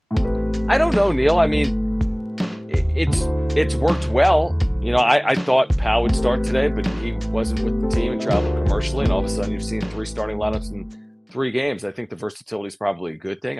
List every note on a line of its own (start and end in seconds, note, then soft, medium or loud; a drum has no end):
0.11 3.06 A2 medium
0.11 3.08 A3 medium
0.17 1.48 A1 loud
0.17 3.09 C4 medium
0.17 kick loud
0.17 closed hi-hat medium
0.21 3.11 G4 medium
0.21 3.13 B4 medium
0.54 closed hi-hat soft
0.54 shaker soft
0.92 snare loud
0.92 closed hi-hat medium
1.29 closed hi-hat soft
1.29 shaker soft
1.52 1.64 C2 medium
1.64 2.00 G1 medium
1.64 closed hi-hat loud
2.01 kick medium
2.01 shaker soft
2.38 snare loud
2.38 closed hi-hat medium
2.74 3.09 D#2 loud
2.74 kick medium
2.74 shaker medium
3.07 6.02 D3 medium
3.07 6.04 A3 medium
3.13 4.44 D2 medium
3.13 6.06 E4 medium
3.13 kick loud
3.13 closed hi-hat medium
3.17 6.07 F#4 medium
3.17 6.09 C5 medium
3.50 closed hi-hat soft
3.50 shaker soft
3.88 snare loud
3.88 closed hi-hat medium
4.25 closed hi-hat soft
4.25 shaker soft
4.49 4.61 E2 medium
4.60 4.96 B1 medium
4.60 kick medium
4.60 closed hi-hat medium
4.98 shaker soft
5.34 snare medium
5.34 closed hi-hat medium
5.70 6.06 A#1 loud
5.70 kick medium
5.70 shaker soft
6.03 8.24 A2 medium
6.03 8.26 A3 medium
6.09 7.40 A1 loud
6.09 7.55 C4 medium
6.09 kick loud
6.09 closed hi-hat medium
6.14 7.57 G4 medium
6.14 6.21 A#4 medium
6.24 7.62 B4 medium
6.46 closed hi-hat soft
6.46 shaker soft
6.84 snare loud
6.84 closed hi-hat medium
7.21 closed hi-hat soft
7.21 shaker soft
7.45 7.57 C2 medium
7.57 7.92 G1 loud
7.57 7.81 B3 medium
7.57 7.81 G4 medium
7.57 closed hi-hat medium
7.83 7.95 C4 medium
7.83 7.94 A4 medium
7.93 8.18 E4 medium
7.93 8.17 C5 medium
7.93 kick medium
7.93 shaker soft
8.19 8.54 G4 medium
8.19 8.54 E5 medium
8.29 8.66 D2 loud
8.29 9.04 D3 medium
8.29 9.05 D4 medium
8.29 9.05 F4 medium
8.29 closed hi-hat medium
8.33 9.06 F#4 medium
8.33 9.07 A#4 medium
8.33 9.07 C5 medium
8.33 snare loud
8.66 9.02 A#1 medium
8.66 kick medium
8.66 shaker soft
8.99 11.95 A2 medium
8.99 11.96 E3 medium
9.06 10.37 A1 medium
9.06 11.98 C4 medium
9.06 kick loud
9.06 closed hi-hat medium
9.10 12.00 G4 medium
9.10 9.18 A#4 medium
9.19 12.05 B4 medium
9.43 closed hi-hat soft
9.43 shaker soft
9.81 snare loud
9.81 closed hi-hat medium
10.18 closed hi-hat soft
10.18 shaker soft
10.41 10.53 C2 medium
10.53 10.89 G1 medium
10.53 kick medium
10.53 closed hi-hat medium
10.90 shaker soft
11.27 snare loud
11.27 closed hi-hat medium
11.63 11.98 A#1 loud
11.63 kick medium
11.63 shaker soft